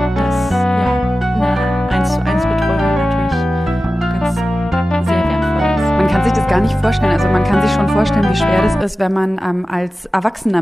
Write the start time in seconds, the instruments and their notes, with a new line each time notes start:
Already playing: fingered electric bass B1, grand piano F#3 F#4 F#5
0.16 grand piano A3 A4 A5, trombone C#4
0.50 fingered electric bass F#2, trombone B3, grand piano F#4 F#5 F#6
0.85 fingered electric bass C#2, grand piano B3 B4 B5
1.02 fingered electric bass B1
1.21 grand piano F#4 F#5 F#6
1.39 trombone D4
1.56 trombone B3, grand piano D4 D5 D6
1.91 fingered electric bass B1, trombone C#4, grand piano F#4 F#5 F#6
2.10 trombone D4
2.26 grand piano D4 D5 D6, trombone E4
2.43 fingered electric bass A1
2.61 grand piano G4 G5 G6
2.78 grand piano G3 G4 G5, trombone D4
2.96 grand piano C#4 C#5 C#6, trombone C#4
3.31 fingered electric bass E2, trombone B3, grand piano G4 G5 G6
3.66 fingered electric bass B1, grand piano E4 E5 E6
3.84 fingered electric bass A#1
4.01 grand piano F4 F5 F6
4.21 trombone D4
4.36 grand piano A#3 A#4 A#5, trombone A#3
4.71 fingered electric bass F2, trombone C4, grand piano F4 F5 F6
4.91 trombone D4
5.06 grand piano A#3 A#4 A#5, trombone E4
5.24 fingered electric bass D2
5.42 grand piano F#4 F#5 F#6
5.58 grand piano F#3 F#4 F#5, trombone D#4
5.77 grand piano A3 A4 A5, trombone D4
6.12 fingered electric bass A1, trombone C4, grand piano F#4 F#5 F#6
6.47 fingered electric bass A1, grand piano C4 C5 C6
6.64 fingered electric bass G1
6.83 grand piano F#4 F#5 F#6
7.01 trombone D4
7.18 trombone B3, grand piano D4 D5 D6
7.52 fingered electric bass D2, trombone C#4, grand piano F#4 F#5 F#6
7.88 grand piano D4 D5 D6, trombone D4
8.05 fingered electric bass A1, trombone C#4
8.23 trombone B3, grand piano G4 G5 G6
8.40 grand piano G3 G4 G5, trombone E4
8.58 grand piano D4 D5 D6
8.76 trombone D4